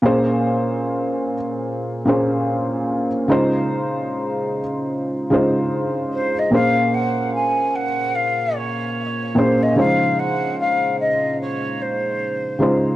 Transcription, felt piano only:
X:1
M:4/4
L:1/8
Q:"Swing 16ths" 1/4=74
K:Bbm
V:1 name="Felt piano"
[B,,B,DAc]3 z2 [B,,B,DAc]2 z | [D,A,EFc]3 z2 [D,A,EFc]2 z | [B,,B,DAc]3 z4 [B,,B,DAc] | [D,F,A,Ec]3 z4 [D,A,EFc] |]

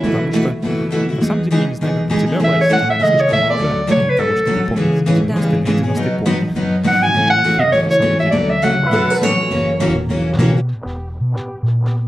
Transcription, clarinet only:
X:1
M:4/4
L:1/8
Q:"Swing" 1/4=203
K:Alyd
V:1 name="Clarinet"
z8 | z8 | e c f e d c e =d- | =d2 c B A3 z |
z8 | z6 f g- | g f2 d c c2 e | =d e f4 z2 |
z8 |]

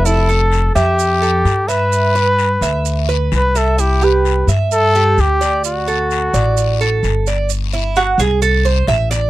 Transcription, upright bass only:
X:1
M:4/4
L:1/8
Q:1/4=129
K:G
V:1 name="Upright bass" clef=bass
=F,,,3 =F,,3 G,,2- | G,,3 D,,3 C,,2- | C,,3 G,,3 D,,2- | D,,3 A,,,3 G,,,2- |
G,,,3 C,,3 A,,,2 |]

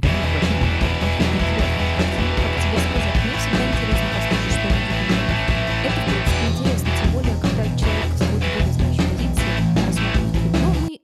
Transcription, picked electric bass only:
X:1
M:4/4
L:1/8
Q:1/4=154
K:Emix
V:1 name="Picked electric bass" clef=bass
E,,, E,,, E,,, E,,, E,,, E,,, E,,, E,,, | E,,, E,,, E,,, E,,, E,,, E,,, E,,, E,,, | A,,, A,,, A,,, A,,, A,,, A,,, A,,, A,,, | A,,, A,,, A,,, A,,, A,,, A,,, A,,, A,,, |
E,,,2 E,,, E,,, E,,, E,,, G,,,2 | E,,, E,,, E,,,2 E,,, E,,, E,,, B,,, | A,,,2 A,,, A,,, A,,, A,,, C,,2 |]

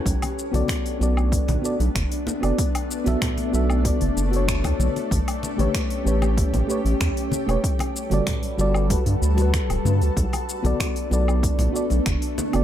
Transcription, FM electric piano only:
X:1
M:4/4
L:1/16
Q:1/4=95
K:Bm
V:1 name="FM electric piano"
z3 [B,FAd]3 [B,FAd]4 [B,FAd] z4 [B,FAd] | z3 [B,FAe]3 [B,FAe]2 [B,FAd] z2 [B,FAc]4- [B,FAc] | z3 [A,GBc]3 [A,GBc]4 [A,GBc] z4 [A,GBc] | z3 [G,FAd]3 [G,FAd]2 [G,FAB] z2 [G,FAB]4- [G,FAB] |
z3 [B,FAd]3 [B,FAd]4 [B,FAd] z4 [B,FAd] |]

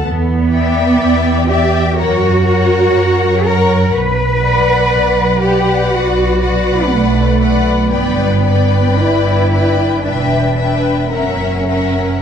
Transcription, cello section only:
X:1
M:4/4
L:1/8
Q:1/4=60
K:Bm
V:1 name="Cello section"
B,3 G F3 ^A | B3 G F2 A,2 | B,2 E2 D2 C2 |]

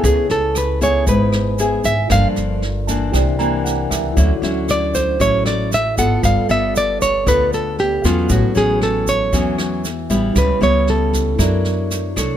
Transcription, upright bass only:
X:1
M:4/4
L:1/16
Q:1/4=116
K:C#phr
V:1 name="Upright bass" clef=bass
C,, z C,,6 G,,,6 G,,,2 | =G,,, z G,,,6 =C,,6 ^C,,2 | D,, z D,,6 A,,,6 G,,,2 | =G,,, z G,,,6 D,,6 E,,2 |
A,,, z A,,,6 E,,6 A,,,2 | C,, z C,,6 F,,6 =C,,2 |]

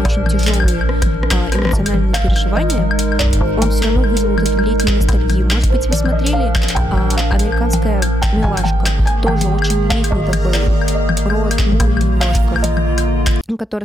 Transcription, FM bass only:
X:1
M:4/4
L:1/8
Q:"Swing 16ths" 1/4=143
K:Bbmix
V:1 name="FM bass" clef=bass
B,,,8 | A,,,8 | A,,,8 | B,,,8 |
B,,,8 | A,,,8 | A,,,8 | B,,,8 |]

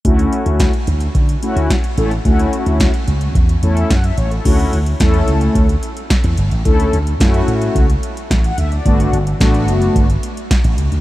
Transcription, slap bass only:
X:1
M:4/4
L:1/16
Q:1/4=109
K:D
V:1 name="Slap bass" clef=bass
D,,2 z D,,2 z D,,2 D,2 z D,, z2 A,,,2 | D,,2 z D,,2 z C,,2 E,,2 E,,2 F,,2 A,,,2 | D,,2 D,,2 E,,2 C,,2 D,,2 z3 E,, G,,, A,,, | D,,2 D,,2 F,,2 A,,2 C,,2 z2 A,,,2 D,,2 |
G,,,2 G,,,2 A,,,2 F,,,2 G,,,2 z3 A,,, C,, D,, |]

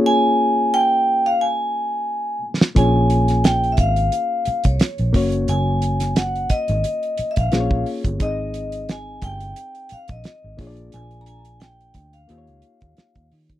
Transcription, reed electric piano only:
X:1
M:4/4
L:1/8
Q:"Swing 16ths" 1/4=88
K:Bbdor
V:1 name="Reed electric piano"
[B,DFAd]6- [B,DFAd] z | [B,DFAd]6- [B,DFAd] [B,D_Gd]- | [B,D_Gd]6 [B,DFAcd]2 | [CEAe]6- [CEAe] [B,=DFA_d=d]- |
[B,=DFA_d=d]4 [B,EFGc_d]4 |]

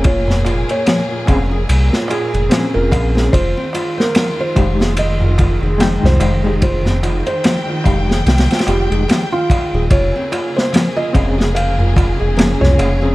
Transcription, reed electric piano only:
X:1
M:4/4
L:1/16
Q:"Swing 16ths" 1/4=73
K:Fm
V:1 name="Reed electric piano"
z6 [CDA] z4 z [CDA]3 [CDA] | z6 [A,EG] z4 z [A,Eg]3 [A,EG] | z6 [A,EG] z4 [A,EG] z4 | z6 [CDA] z4 z [B,DA]3 [CDA] |]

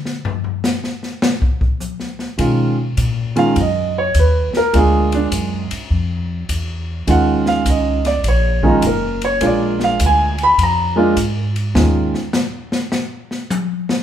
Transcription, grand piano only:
X:1
M:4/4
L:1/8
Q:"Swing" 1/4=103
K:Bbphr
V:1 name="Grand piano"
z8 | z3 f ^d _d =B ^A | A =D z6 | g f e =d _d F B d |
=d f a c' b2 z2 | z8 |]
V:2 name="Grand piano"
z8 | [^D,A,_DF] z2 [^D,A,_DF] z4 | [A,B,=DF]3 z4 z | [E,A,DF]3 z2 [E,A,DE] z2 |
[A,B,=DF]3 z2 [A,B,DF] z2 | [E,A,DF] z6 z |]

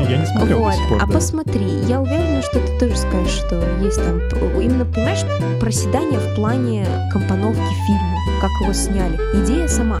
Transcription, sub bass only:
X:1
M:4/4
L:1/8
Q:"Swing" 1/4=168
K:Gmix
V:1 name="Sub bass" clef=bass
G,,2 E,,2 D,,2 F,, F,, | [K:G] G,,2 F,,2 E,, E,, D,,2 | C,,2 G,,,2 A,,,2 B,,,2 | C,,2 E,,2 G,,2 B,,2 |
F,, F,, G,,2 A,,2 F,,2 | G,,2 F,,2 E,,2 D,,2 | A,,,2 G,,,2 B,,,2 ^C,,2 |]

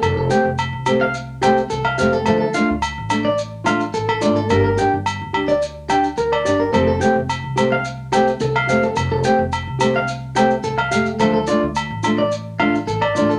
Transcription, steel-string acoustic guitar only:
X:1
M:4/4
L:1/8
Q:1/4=108
K:F
V:1 name="Steel-string acoustic guitar"
z [A,CG] z [A,CG] z [A,CG] z [A,CG] | [F,A,DF] [A,DF] z [A,D] z [A,DF] z [A,DF] | [B,DG] [DG] z [DG] z [DG] z [DG] | [F,A,CG] [A,CG] z [A,CG] z [A,CG] z [A,CG] |
z [A,CG] z [A,CG] z [A,CG] z [A,G] | [F,A,DF] [A,DF] z [A,DF] z [A,DF] z [A,DF] |]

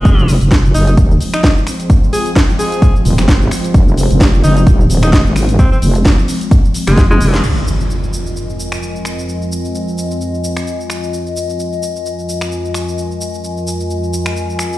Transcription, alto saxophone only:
X:1
M:4/4
L:1/16
Q:"Swing 16ths" 1/4=130
K:Fm
V:1 name="Alto saxophone"
A,3 z3 E E z3 E E z3 | z2 A z3 A3 z6 z | z6 E E z3 E E z3 | C C z8 z A, z A,3 |
z16 | z16 | z16 | z16 |]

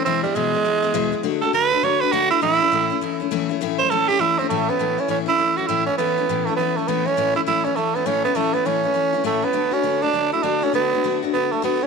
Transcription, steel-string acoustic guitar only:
X:1
M:4/4
L:1/8
Q:"Swing" 1/4=202
K:A
V:1 name="Steel-string acoustic guitar"
[E,,B,,E,G,B,E] [E,G,B,E] [E,,B,,E,G,B,E] [E,G,B,E] [E,G,B,E] [E,G,B,E] [E,,B,,E,G,B,E] [E,G,B,E] | [D,A,DF] [A,DF] [D,A,DF] [A,DF] [D,A,DF] [A,DF] [D,A,DF] D | [A,,E,A,CE] [A,CE] [A,,E,A,CE] [A,CE] [E,A,CE] [A,CE] [A,,E,A,CE] [A,CE] | [A,,E,A,CE] [A,C] [A,,E,A,CE] [A,CE] [E,A,CE] [A,CE] [A,,E,A,CE] [A,CE] |
[A,,E,A,CE] [A,CE] [A,,E,A,CE] [A,CE] [E,A,CE] [A,CE] [A,,E,A,CE] [CE] | [A,,E,A,CE] [A,CE] [A,,E,A,CE] [A,CE] [E,A,CE] [A,CE] [A,,E,A,CE] [A,CE] | [A,,E,A,CE] [A,CE] [A,,E,A,CE] [A,CE] [E,A,CE] [A,CE] [A,,E,A,CE] [A,CE] | [A,,E,A,CE] [A,CE] [A,,E,A,CE] [A,CE] [E,A,CE] [A,CE] [A,,E,A,CE] [A,CE] |
[D,A,DF] [A,DF] [D,A,DF] [A,DF] [D,A,DF] [A,DF] [D,A,DF] [A,DF] | [D,A,DF] [A,DF] [D,A,DF] [A,DF] [D,A,DF] [A,DF] [D,A,DF] [A,DF] |]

